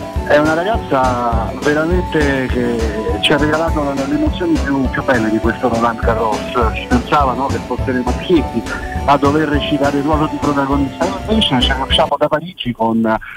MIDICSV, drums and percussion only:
0, 0, Header, 1, 2, 480
1, 0, Start_track
1, 0, Tempo, 293399
1, 254, Time_signature, 4, 2, 24, 8
1, 19782, End_track
2, 0, Start_track
2, 0, Title_t, "Drums"
2, 30, Note_on_c, 9, 51, 70
2, 193, Note_off_c, 9, 51, 0
2, 260, Note_on_c, 9, 36, 116
2, 268, Note_on_c, 9, 51, 82
2, 424, Note_off_c, 9, 36, 0
2, 431, Note_off_c, 9, 51, 0
2, 510, Note_on_c, 9, 51, 71
2, 673, Note_off_c, 9, 51, 0
2, 737, Note_on_c, 9, 38, 127
2, 737, Note_on_c, 9, 51, 92
2, 900, Note_off_c, 9, 38, 0
2, 900, Note_off_c, 9, 51, 0
2, 979, Note_on_c, 9, 51, 62
2, 1142, Note_off_c, 9, 51, 0
2, 1207, Note_on_c, 9, 51, 85
2, 1215, Note_on_c, 9, 36, 108
2, 1370, Note_off_c, 9, 51, 0
2, 1379, Note_off_c, 9, 36, 0
2, 1451, Note_on_c, 9, 51, 61
2, 1615, Note_off_c, 9, 51, 0
2, 1693, Note_on_c, 9, 38, 116
2, 1693, Note_on_c, 9, 51, 74
2, 1856, Note_off_c, 9, 38, 0
2, 1856, Note_off_c, 9, 51, 0
2, 1924, Note_on_c, 9, 51, 62
2, 2088, Note_off_c, 9, 51, 0
2, 2158, Note_on_c, 9, 51, 82
2, 2167, Note_on_c, 9, 36, 126
2, 2322, Note_off_c, 9, 51, 0
2, 2331, Note_off_c, 9, 36, 0
2, 2408, Note_on_c, 9, 51, 72
2, 2572, Note_off_c, 9, 51, 0
2, 2648, Note_on_c, 9, 38, 121
2, 2648, Note_on_c, 9, 51, 101
2, 2812, Note_off_c, 9, 38, 0
2, 2812, Note_off_c, 9, 51, 0
2, 2894, Note_on_c, 9, 51, 63
2, 3058, Note_off_c, 9, 51, 0
2, 3124, Note_on_c, 9, 51, 96
2, 3128, Note_on_c, 9, 36, 110
2, 3287, Note_off_c, 9, 51, 0
2, 3291, Note_off_c, 9, 36, 0
2, 3371, Note_on_c, 9, 51, 69
2, 3535, Note_off_c, 9, 51, 0
2, 3606, Note_on_c, 9, 38, 115
2, 3606, Note_on_c, 9, 51, 81
2, 3770, Note_off_c, 9, 38, 0
2, 3770, Note_off_c, 9, 51, 0
2, 3842, Note_on_c, 9, 51, 70
2, 4005, Note_off_c, 9, 51, 0
2, 4078, Note_on_c, 9, 51, 92
2, 4084, Note_on_c, 9, 36, 119
2, 4242, Note_off_c, 9, 51, 0
2, 4248, Note_off_c, 9, 36, 0
2, 4322, Note_on_c, 9, 51, 79
2, 4485, Note_off_c, 9, 51, 0
2, 4561, Note_on_c, 9, 38, 127
2, 4561, Note_on_c, 9, 51, 93
2, 4725, Note_off_c, 9, 38, 0
2, 4725, Note_off_c, 9, 51, 0
2, 4802, Note_on_c, 9, 51, 69
2, 4966, Note_off_c, 9, 51, 0
2, 5049, Note_on_c, 9, 36, 115
2, 5049, Note_on_c, 9, 51, 83
2, 5213, Note_off_c, 9, 36, 0
2, 5213, Note_off_c, 9, 51, 0
2, 5284, Note_on_c, 9, 51, 58
2, 5447, Note_off_c, 9, 51, 0
2, 5529, Note_on_c, 9, 38, 59
2, 5692, Note_off_c, 9, 38, 0
2, 5766, Note_on_c, 9, 38, 99
2, 5930, Note_off_c, 9, 38, 0
2, 6010, Note_on_c, 9, 49, 108
2, 6015, Note_on_c, 9, 36, 107
2, 6173, Note_off_c, 9, 49, 0
2, 6178, Note_off_c, 9, 36, 0
2, 6253, Note_on_c, 9, 51, 69
2, 6417, Note_off_c, 9, 51, 0
2, 6494, Note_on_c, 9, 38, 123
2, 6494, Note_on_c, 9, 51, 87
2, 6657, Note_off_c, 9, 38, 0
2, 6657, Note_off_c, 9, 51, 0
2, 6740, Note_on_c, 9, 51, 69
2, 6904, Note_off_c, 9, 51, 0
2, 6977, Note_on_c, 9, 36, 125
2, 6981, Note_on_c, 9, 51, 85
2, 7141, Note_off_c, 9, 36, 0
2, 7145, Note_off_c, 9, 51, 0
2, 7212, Note_on_c, 9, 51, 67
2, 7376, Note_off_c, 9, 51, 0
2, 7447, Note_on_c, 9, 38, 108
2, 7447, Note_on_c, 9, 51, 82
2, 7611, Note_off_c, 9, 38, 0
2, 7611, Note_off_c, 9, 51, 0
2, 7692, Note_on_c, 9, 51, 63
2, 7856, Note_off_c, 9, 51, 0
2, 7933, Note_on_c, 9, 51, 79
2, 7934, Note_on_c, 9, 36, 114
2, 8097, Note_off_c, 9, 51, 0
2, 8098, Note_off_c, 9, 36, 0
2, 8176, Note_on_c, 9, 51, 69
2, 8339, Note_off_c, 9, 51, 0
2, 8406, Note_on_c, 9, 38, 117
2, 8406, Note_on_c, 9, 51, 94
2, 8570, Note_off_c, 9, 38, 0
2, 8570, Note_off_c, 9, 51, 0
2, 8653, Note_on_c, 9, 51, 56
2, 8817, Note_off_c, 9, 51, 0
2, 8891, Note_on_c, 9, 51, 90
2, 8896, Note_on_c, 9, 36, 124
2, 9054, Note_off_c, 9, 51, 0
2, 9059, Note_off_c, 9, 36, 0
2, 9140, Note_on_c, 9, 51, 64
2, 9303, Note_off_c, 9, 51, 0
2, 9381, Note_on_c, 9, 38, 99
2, 9381, Note_on_c, 9, 51, 67
2, 9545, Note_off_c, 9, 38, 0
2, 9545, Note_off_c, 9, 51, 0
2, 9618, Note_on_c, 9, 51, 61
2, 9782, Note_off_c, 9, 51, 0
2, 9859, Note_on_c, 9, 51, 78
2, 9860, Note_on_c, 9, 36, 118
2, 10022, Note_off_c, 9, 51, 0
2, 10023, Note_off_c, 9, 36, 0
2, 10112, Note_on_c, 9, 51, 65
2, 10276, Note_off_c, 9, 51, 0
2, 10340, Note_on_c, 9, 38, 127
2, 10340, Note_on_c, 9, 51, 86
2, 10504, Note_off_c, 9, 38, 0
2, 10504, Note_off_c, 9, 51, 0
2, 10591, Note_on_c, 9, 51, 70
2, 10755, Note_off_c, 9, 51, 0
2, 10824, Note_on_c, 9, 36, 114
2, 10827, Note_on_c, 9, 51, 88
2, 10988, Note_off_c, 9, 36, 0
2, 10991, Note_off_c, 9, 51, 0
2, 11072, Note_on_c, 9, 51, 59
2, 11236, Note_off_c, 9, 51, 0
2, 11301, Note_on_c, 9, 38, 107
2, 11301, Note_on_c, 9, 51, 81
2, 11465, Note_off_c, 9, 38, 0
2, 11465, Note_off_c, 9, 51, 0
2, 11550, Note_on_c, 9, 51, 71
2, 11714, Note_off_c, 9, 51, 0
2, 11785, Note_on_c, 9, 36, 108
2, 11788, Note_on_c, 9, 51, 80
2, 11949, Note_off_c, 9, 36, 0
2, 11952, Note_off_c, 9, 51, 0
2, 12023, Note_on_c, 9, 51, 72
2, 12187, Note_off_c, 9, 51, 0
2, 12260, Note_on_c, 9, 38, 124
2, 12260, Note_on_c, 9, 51, 94
2, 12423, Note_off_c, 9, 38, 0
2, 12423, Note_off_c, 9, 51, 0
2, 12494, Note_on_c, 9, 51, 69
2, 12658, Note_off_c, 9, 51, 0
2, 12735, Note_on_c, 9, 51, 88
2, 12737, Note_on_c, 9, 36, 115
2, 12899, Note_off_c, 9, 51, 0
2, 12901, Note_off_c, 9, 36, 0
2, 12978, Note_on_c, 9, 51, 58
2, 13142, Note_off_c, 9, 51, 0
2, 13203, Note_on_c, 9, 38, 101
2, 13203, Note_on_c, 9, 51, 66
2, 13366, Note_off_c, 9, 38, 0
2, 13366, Note_off_c, 9, 51, 0
2, 13449, Note_on_c, 9, 51, 58
2, 13612, Note_off_c, 9, 51, 0
2, 13690, Note_on_c, 9, 51, 87
2, 13693, Note_on_c, 9, 36, 112
2, 13853, Note_off_c, 9, 51, 0
2, 13856, Note_off_c, 9, 36, 0
2, 13935, Note_on_c, 9, 51, 74
2, 14098, Note_off_c, 9, 51, 0
2, 14169, Note_on_c, 9, 38, 116
2, 14169, Note_on_c, 9, 51, 88
2, 14333, Note_off_c, 9, 38, 0
2, 14333, Note_off_c, 9, 51, 0
2, 14419, Note_on_c, 9, 51, 61
2, 14582, Note_off_c, 9, 51, 0
2, 14651, Note_on_c, 9, 36, 119
2, 14654, Note_on_c, 9, 51, 97
2, 14814, Note_off_c, 9, 36, 0
2, 14817, Note_off_c, 9, 51, 0
2, 14891, Note_on_c, 9, 51, 63
2, 15055, Note_off_c, 9, 51, 0
2, 15123, Note_on_c, 9, 38, 109
2, 15123, Note_on_c, 9, 51, 84
2, 15287, Note_off_c, 9, 38, 0
2, 15287, Note_off_c, 9, 51, 0
2, 15358, Note_on_c, 9, 51, 75
2, 15522, Note_off_c, 9, 51, 0
2, 15607, Note_on_c, 9, 51, 87
2, 15610, Note_on_c, 9, 36, 122
2, 15771, Note_off_c, 9, 51, 0
2, 15774, Note_off_c, 9, 36, 0
2, 15845, Note_on_c, 9, 51, 67
2, 16009, Note_off_c, 9, 51, 0
2, 16094, Note_on_c, 9, 38, 127
2, 16094, Note_on_c, 9, 51, 92
2, 16258, Note_off_c, 9, 38, 0
2, 16258, Note_off_c, 9, 51, 0
2, 16333, Note_on_c, 9, 51, 72
2, 16497, Note_off_c, 9, 51, 0
2, 16573, Note_on_c, 9, 36, 107
2, 16573, Note_on_c, 9, 51, 82
2, 16737, Note_off_c, 9, 36, 0
2, 16737, Note_off_c, 9, 51, 0
2, 16815, Note_on_c, 9, 51, 59
2, 16979, Note_off_c, 9, 51, 0
2, 17053, Note_on_c, 9, 38, 98
2, 17053, Note_on_c, 9, 51, 83
2, 17217, Note_off_c, 9, 38, 0
2, 17217, Note_off_c, 9, 51, 0
2, 17303, Note_on_c, 9, 51, 65
2, 17466, Note_off_c, 9, 51, 0
2, 17535, Note_on_c, 9, 51, 80
2, 17540, Note_on_c, 9, 36, 113
2, 17699, Note_off_c, 9, 51, 0
2, 17704, Note_off_c, 9, 36, 0
2, 17778, Note_on_c, 9, 51, 63
2, 17941, Note_off_c, 9, 51, 0
2, 18017, Note_on_c, 9, 38, 127
2, 18017, Note_on_c, 9, 51, 86
2, 18181, Note_off_c, 9, 38, 0
2, 18181, Note_off_c, 9, 51, 0
2, 18271, Note_on_c, 9, 51, 62
2, 18434, Note_off_c, 9, 51, 0
2, 18508, Note_on_c, 9, 36, 112
2, 18511, Note_on_c, 9, 51, 82
2, 18672, Note_off_c, 9, 36, 0
2, 18675, Note_off_c, 9, 51, 0
2, 18746, Note_on_c, 9, 51, 58
2, 18909, Note_off_c, 9, 51, 0
2, 18988, Note_on_c, 9, 38, 107
2, 18988, Note_on_c, 9, 51, 77
2, 19152, Note_off_c, 9, 38, 0
2, 19152, Note_off_c, 9, 51, 0
2, 19234, Note_on_c, 9, 51, 69
2, 19397, Note_off_c, 9, 51, 0
2, 19472, Note_on_c, 9, 36, 117
2, 19477, Note_on_c, 9, 51, 100
2, 19635, Note_off_c, 9, 36, 0
2, 19640, Note_off_c, 9, 51, 0
2, 19713, Note_on_c, 9, 51, 77
2, 19782, Note_off_c, 9, 51, 0
2, 19782, End_track
0, 0, End_of_file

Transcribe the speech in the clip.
È una ragazza veramente che ci ha regalato le, le emozioni più, più belle di questo Roland Garros. Si pensava no, che fossero i maschietti a dover recitare il ruolo di protagonista. E invece ce ne da Parigi con